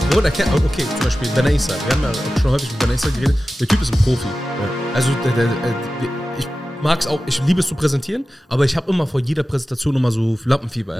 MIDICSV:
0, 0, Header, 1, 4, 480
1, 0, Start_track
1, 0, Key_signature, -5, "minor"
1, 0, Tempo, 447761
1, 612, Time_signature, 4, 2, 24, 8
1, 10520, End_track
2, 0, Start_track
2, 0, Title_t, "Supersaw synth"
2, 0, Program_c, 0, 81
2, 130, Note_on_c, 0, 53, 93
2, 130, Note_on_c, 0, 58, 92
2, 131, Note_on_c, 0, 49, 92
2, 131, Note_on_c, 0, 65, 92
2, 215, Note_off_c, 0, 53, 0
2, 215, Note_off_c, 0, 58, 0
2, 216, Note_off_c, 0, 49, 0
2, 216, Note_off_c, 0, 65, 0
2, 252, Note_on_c, 0, 53, 97
2, 253, Note_on_c, 0, 58, 93
2, 253, Note_on_c, 0, 65, 92
2, 254, Note_on_c, 0, 49, 97
2, 336, Note_off_c, 0, 53, 0
2, 337, Note_off_c, 0, 49, 0
2, 337, Note_off_c, 0, 58, 0
2, 337, Note_off_c, 0, 65, 0
2, 371, Note_on_c, 0, 53, 96
2, 372, Note_on_c, 0, 49, 93
2, 372, Note_on_c, 0, 58, 96
2, 372, Note_on_c, 0, 65, 96
2, 539, Note_off_c, 0, 53, 0
2, 540, Note_off_c, 0, 49, 0
2, 540, Note_off_c, 0, 58, 0
2, 540, Note_off_c, 0, 65, 0
2, 612, Note_on_c, 0, 63, 92
2, 613, Note_on_c, 0, 48, 92
2, 613, Note_on_c, 0, 51, 91
2, 613, Note_on_c, 0, 56, 92
2, 780, Note_off_c, 0, 63, 0
2, 781, Note_off_c, 0, 48, 0
2, 781, Note_off_c, 0, 51, 0
2, 781, Note_off_c, 0, 56, 0
2, 852, Note_on_c, 0, 48, 88
2, 852, Note_on_c, 0, 51, 90
2, 852, Note_on_c, 0, 56, 90
2, 852, Note_on_c, 0, 63, 87
2, 1020, Note_off_c, 0, 48, 0
2, 1020, Note_off_c, 0, 51, 0
2, 1020, Note_off_c, 0, 56, 0
2, 1020, Note_off_c, 0, 63, 0
2, 1092, Note_on_c, 0, 48, 92
2, 1092, Note_on_c, 0, 56, 93
2, 1093, Note_on_c, 0, 51, 94
2, 1093, Note_on_c, 0, 63, 94
2, 1260, Note_off_c, 0, 48, 0
2, 1260, Note_off_c, 0, 51, 0
2, 1260, Note_off_c, 0, 56, 0
2, 1260, Note_off_c, 0, 63, 0
2, 1330, Note_on_c, 0, 51, 93
2, 1330, Note_on_c, 0, 63, 92
2, 1331, Note_on_c, 0, 48, 91
2, 1331, Note_on_c, 0, 56, 93
2, 1499, Note_off_c, 0, 48, 0
2, 1499, Note_off_c, 0, 51, 0
2, 1499, Note_off_c, 0, 56, 0
2, 1499, Note_off_c, 0, 63, 0
2, 1571, Note_on_c, 0, 48, 95
2, 1571, Note_on_c, 0, 56, 90
2, 1572, Note_on_c, 0, 51, 90
2, 1572, Note_on_c, 0, 63, 91
2, 1740, Note_off_c, 0, 48, 0
2, 1740, Note_off_c, 0, 51, 0
2, 1740, Note_off_c, 0, 56, 0
2, 1740, Note_off_c, 0, 63, 0
2, 1812, Note_on_c, 0, 51, 92
2, 1813, Note_on_c, 0, 48, 93
2, 1813, Note_on_c, 0, 56, 91
2, 1813, Note_on_c, 0, 63, 94
2, 1980, Note_off_c, 0, 51, 0
2, 1980, Note_off_c, 0, 63, 0
2, 1981, Note_off_c, 0, 48, 0
2, 1981, Note_off_c, 0, 56, 0
2, 2050, Note_on_c, 0, 48, 92
2, 2051, Note_on_c, 0, 51, 90
2, 2051, Note_on_c, 0, 56, 92
2, 2051, Note_on_c, 0, 63, 93
2, 2135, Note_off_c, 0, 48, 0
2, 2135, Note_off_c, 0, 51, 0
2, 2135, Note_off_c, 0, 63, 0
2, 2136, Note_off_c, 0, 56, 0
2, 2168, Note_on_c, 0, 48, 94
2, 2168, Note_on_c, 0, 51, 94
2, 2168, Note_on_c, 0, 63, 92
2, 2169, Note_on_c, 0, 56, 94
2, 2253, Note_off_c, 0, 48, 0
2, 2254, Note_off_c, 0, 51, 0
2, 2254, Note_off_c, 0, 56, 0
2, 2254, Note_off_c, 0, 63, 0
2, 2288, Note_on_c, 0, 48, 94
2, 2288, Note_on_c, 0, 51, 96
2, 2288, Note_on_c, 0, 56, 92
2, 2289, Note_on_c, 0, 63, 94
2, 2457, Note_off_c, 0, 56, 0
2, 2458, Note_off_c, 0, 48, 0
2, 2458, Note_off_c, 0, 51, 0
2, 2458, Note_off_c, 0, 63, 0
2, 4212, Note_on_c, 0, 58, 75
2, 4212, Note_on_c, 0, 65, 93
2, 4213, Note_on_c, 0, 49, 82
2, 4213, Note_on_c, 0, 53, 76
2, 7984, Note_off_c, 0, 58, 0
2, 7984, Note_off_c, 0, 65, 0
2, 7985, Note_off_c, 0, 49, 0
2, 7985, Note_off_c, 0, 53, 0
2, 10520, End_track
3, 0, Start_track
3, 0, Title_t, "Analog synth bass"
3, 0, Program_c, 1, 38
3, 13, Note_on_c, 1, 34, 83
3, 84, Note_off_c, 1, 34, 0
3, 254, Note_on_c, 1, 34, 78
3, 325, Note_off_c, 1, 34, 0
3, 493, Note_on_c, 1, 34, 87
3, 565, Note_off_c, 1, 34, 0
3, 10520, End_track
4, 0, Start_track
4, 0, Title_t, "Drums"
4, 12, Note_on_c, 9, 42, 66
4, 12, Note_on_c, 9, 54, 35
4, 120, Note_off_c, 9, 42, 0
4, 120, Note_off_c, 9, 54, 0
4, 132, Note_on_c, 9, 36, 113
4, 132, Note_on_c, 9, 39, 116
4, 132, Note_on_c, 9, 42, 67
4, 132, Note_on_c, 9, 54, 45
4, 239, Note_off_c, 9, 36, 0
4, 239, Note_off_c, 9, 39, 0
4, 239, Note_off_c, 9, 42, 0
4, 239, Note_off_c, 9, 54, 0
4, 252, Note_on_c, 9, 54, 23
4, 359, Note_off_c, 9, 54, 0
4, 372, Note_on_c, 9, 46, 92
4, 372, Note_on_c, 9, 51, 81
4, 372, Note_on_c, 9, 54, 80
4, 479, Note_off_c, 9, 46, 0
4, 479, Note_off_c, 9, 51, 0
4, 479, Note_off_c, 9, 54, 0
4, 492, Note_on_c, 9, 42, 69
4, 492, Note_on_c, 9, 47, 82
4, 492, Note_on_c, 9, 54, 34
4, 600, Note_off_c, 9, 42, 0
4, 600, Note_off_c, 9, 47, 0
4, 600, Note_off_c, 9, 54, 0
4, 612, Note_on_c, 9, 36, 116
4, 612, Note_on_c, 9, 42, 71
4, 612, Note_on_c, 9, 54, 44
4, 719, Note_off_c, 9, 36, 0
4, 719, Note_off_c, 9, 42, 0
4, 719, Note_off_c, 9, 54, 0
4, 733, Note_on_c, 9, 54, 22
4, 840, Note_off_c, 9, 54, 0
4, 852, Note_on_c, 9, 46, 102
4, 852, Note_on_c, 9, 51, 83
4, 852, Note_on_c, 9, 54, 77
4, 959, Note_off_c, 9, 46, 0
4, 959, Note_off_c, 9, 51, 0
4, 959, Note_off_c, 9, 54, 0
4, 973, Note_on_c, 9, 42, 70
4, 973, Note_on_c, 9, 54, 33
4, 1080, Note_off_c, 9, 42, 0
4, 1080, Note_off_c, 9, 54, 0
4, 1091, Note_on_c, 9, 39, 115
4, 1091, Note_on_c, 9, 42, 67
4, 1091, Note_on_c, 9, 54, 43
4, 1092, Note_on_c, 9, 36, 119
4, 1198, Note_off_c, 9, 39, 0
4, 1198, Note_off_c, 9, 42, 0
4, 1198, Note_off_c, 9, 54, 0
4, 1199, Note_off_c, 9, 36, 0
4, 1212, Note_on_c, 9, 54, 23
4, 1319, Note_off_c, 9, 54, 0
4, 1333, Note_on_c, 9, 46, 91
4, 1333, Note_on_c, 9, 51, 84
4, 1333, Note_on_c, 9, 54, 80
4, 1440, Note_off_c, 9, 46, 0
4, 1440, Note_off_c, 9, 51, 0
4, 1440, Note_off_c, 9, 54, 0
4, 1452, Note_on_c, 9, 42, 70
4, 1452, Note_on_c, 9, 47, 60
4, 1452, Note_on_c, 9, 54, 33
4, 1560, Note_off_c, 9, 42, 0
4, 1560, Note_off_c, 9, 47, 0
4, 1560, Note_off_c, 9, 54, 0
4, 1572, Note_on_c, 9, 36, 119
4, 1572, Note_on_c, 9, 42, 68
4, 1572, Note_on_c, 9, 54, 45
4, 1679, Note_off_c, 9, 36, 0
4, 1679, Note_off_c, 9, 42, 0
4, 1679, Note_off_c, 9, 54, 0
4, 1692, Note_on_c, 9, 47, 58
4, 1692, Note_on_c, 9, 54, 21
4, 1799, Note_off_c, 9, 47, 0
4, 1799, Note_off_c, 9, 54, 0
4, 1812, Note_on_c, 9, 46, 105
4, 1812, Note_on_c, 9, 51, 86
4, 1812, Note_on_c, 9, 54, 76
4, 1919, Note_off_c, 9, 46, 0
4, 1919, Note_off_c, 9, 51, 0
4, 1919, Note_off_c, 9, 54, 0
4, 1932, Note_on_c, 9, 42, 71
4, 1932, Note_on_c, 9, 54, 34
4, 2039, Note_off_c, 9, 42, 0
4, 2039, Note_off_c, 9, 54, 0
4, 2052, Note_on_c, 9, 36, 116
4, 2052, Note_on_c, 9, 39, 117
4, 2052, Note_on_c, 9, 42, 68
4, 2052, Note_on_c, 9, 54, 45
4, 2159, Note_off_c, 9, 36, 0
4, 2159, Note_off_c, 9, 39, 0
4, 2159, Note_off_c, 9, 42, 0
4, 2159, Note_off_c, 9, 54, 0
4, 2172, Note_on_c, 9, 47, 79
4, 2172, Note_on_c, 9, 54, 22
4, 2280, Note_off_c, 9, 47, 0
4, 2280, Note_off_c, 9, 54, 0
4, 2293, Note_on_c, 9, 46, 88
4, 2293, Note_on_c, 9, 51, 85
4, 2293, Note_on_c, 9, 54, 79
4, 2400, Note_off_c, 9, 46, 0
4, 2400, Note_off_c, 9, 51, 0
4, 2400, Note_off_c, 9, 54, 0
4, 2413, Note_on_c, 9, 42, 69
4, 2413, Note_on_c, 9, 54, 33
4, 2520, Note_off_c, 9, 42, 0
4, 2520, Note_off_c, 9, 54, 0
4, 2532, Note_on_c, 9, 36, 121
4, 2533, Note_on_c, 9, 42, 72
4, 2533, Note_on_c, 9, 54, 42
4, 2639, Note_off_c, 9, 36, 0
4, 2640, Note_off_c, 9, 42, 0
4, 2640, Note_off_c, 9, 54, 0
4, 2653, Note_on_c, 9, 54, 22
4, 2760, Note_off_c, 9, 54, 0
4, 2773, Note_on_c, 9, 46, 104
4, 2773, Note_on_c, 9, 51, 83
4, 2773, Note_on_c, 9, 54, 73
4, 2880, Note_off_c, 9, 46, 0
4, 2880, Note_off_c, 9, 51, 0
4, 2880, Note_off_c, 9, 54, 0
4, 2893, Note_on_c, 9, 42, 72
4, 2893, Note_on_c, 9, 54, 32
4, 3000, Note_off_c, 9, 42, 0
4, 3000, Note_off_c, 9, 54, 0
4, 3012, Note_on_c, 9, 39, 118
4, 3012, Note_on_c, 9, 42, 69
4, 3012, Note_on_c, 9, 54, 41
4, 3013, Note_on_c, 9, 36, 121
4, 3120, Note_off_c, 9, 36, 0
4, 3120, Note_off_c, 9, 39, 0
4, 3120, Note_off_c, 9, 42, 0
4, 3120, Note_off_c, 9, 54, 0
4, 3132, Note_on_c, 9, 54, 21
4, 3240, Note_off_c, 9, 54, 0
4, 3252, Note_on_c, 9, 36, 59
4, 3252, Note_on_c, 9, 39, 64
4, 3252, Note_on_c, 9, 46, 94
4, 3252, Note_on_c, 9, 51, 83
4, 3252, Note_on_c, 9, 54, 75
4, 3359, Note_off_c, 9, 39, 0
4, 3359, Note_off_c, 9, 46, 0
4, 3359, Note_off_c, 9, 51, 0
4, 3359, Note_off_c, 9, 54, 0
4, 3360, Note_off_c, 9, 36, 0
4, 3372, Note_on_c, 9, 42, 71
4, 3372, Note_on_c, 9, 47, 61
4, 3372, Note_on_c, 9, 54, 32
4, 3479, Note_off_c, 9, 42, 0
4, 3479, Note_off_c, 9, 47, 0
4, 3479, Note_off_c, 9, 54, 0
4, 3492, Note_on_c, 9, 36, 120
4, 3492, Note_on_c, 9, 42, 70
4, 3492, Note_on_c, 9, 54, 43
4, 3599, Note_off_c, 9, 36, 0
4, 3599, Note_off_c, 9, 42, 0
4, 3599, Note_off_c, 9, 54, 0
4, 3612, Note_on_c, 9, 54, 21
4, 3719, Note_off_c, 9, 54, 0
4, 3731, Note_on_c, 9, 46, 104
4, 3731, Note_on_c, 9, 51, 82
4, 3731, Note_on_c, 9, 54, 73
4, 3838, Note_off_c, 9, 46, 0
4, 3838, Note_off_c, 9, 51, 0
4, 3838, Note_off_c, 9, 54, 0
4, 3852, Note_on_c, 9, 42, 71
4, 3852, Note_on_c, 9, 54, 32
4, 3959, Note_off_c, 9, 42, 0
4, 3959, Note_off_c, 9, 54, 0
4, 3972, Note_on_c, 9, 36, 118
4, 3972, Note_on_c, 9, 39, 123
4, 3972, Note_on_c, 9, 42, 71
4, 3972, Note_on_c, 9, 54, 42
4, 4079, Note_off_c, 9, 36, 0
4, 4079, Note_off_c, 9, 39, 0
4, 4079, Note_off_c, 9, 42, 0
4, 4079, Note_off_c, 9, 54, 0
4, 4091, Note_on_c, 9, 54, 21
4, 4199, Note_off_c, 9, 54, 0
4, 4211, Note_on_c, 9, 49, 89
4, 4212, Note_on_c, 9, 36, 115
4, 4318, Note_off_c, 9, 49, 0
4, 4319, Note_off_c, 9, 36, 0
4, 10520, End_track
0, 0, End_of_file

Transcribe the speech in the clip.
Woran erkennt, okay, zum Beispiel Benaisa. Wir haben ja schon häufig mit Benaisa geredet. Der Typ ist ein Profi. Ja. Also, der, der, der, ich mag es auch, ich liebe es zu präsentieren, aber ich habe immer vor jeder Präsentation immer so Lampenfieber.